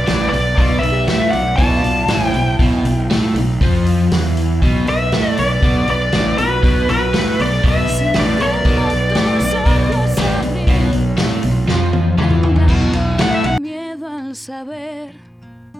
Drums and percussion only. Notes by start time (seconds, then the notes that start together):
0.07 snare, open hi-hat
0.34 open hi-hat
0.58 kick, open hi-hat
0.83 open hi-hat
1.08 snare, open hi-hat
1.33 open hi-hat
1.58 kick, open hi-hat
1.84 open hi-hat
2.08 snare, open hi-hat
2.34 open hi-hat
2.59 kick, open hi-hat
2.85 open hi-hat
3.11 snare, open hi-hat
3.36 open hi-hat
3.61 kick, open hi-hat
3.86 open hi-hat
4.12 snare, open hi-hat
4.37 open hi-hat
4.62 kick, open hi-hat
4.87 open hi-hat
5.12 snare, open hi-hat
5.37 open hi-hat
5.62 kick, open hi-hat
5.88 open hi-hat
6.12 snare, open hi-hat
6.38 open hi-hat
6.63 kick, open hi-hat
6.89 open hi-hat
7.14 snare, open hi-hat
7.40 open hi-hat
7.64 kick, open hi-hat
7.89 open hi-hat
8.14 snare, open hi-hat
8.40 open hi-hat
8.65 kick, open hi-hat
8.90 open hi-hat
9.15 snare, open hi-hat
9.40 open hi-hat
9.66 kick, open hi-hat
9.92 open hi-hat
10.17 snare, open hi-hat
10.42 open hi-hat
10.67 kick, open hi-hat
10.93 open hi-hat
11.17 snare, open hi-hat
11.43 open hi-hat
11.68 snare
11.93 high tom
12.18 mid tom
12.30 mid tom
12.43 floor tom
12.56 floor tom
12.68 kick, crash
12.93 ride
13.19 snare, ride
13.44 ride